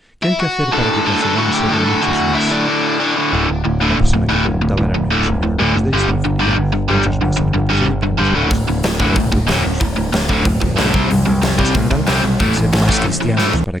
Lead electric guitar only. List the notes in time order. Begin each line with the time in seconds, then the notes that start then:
0.23 E4 E5
0.40 F#4 F#5
0.72 A4 A5
1.06 A4 A5
1.38 F#4 F#5
1.54 G4 G5
1.72 A4 A5
2.03 F#4 F#5
2.34 E4 E5
2.50 D4 D5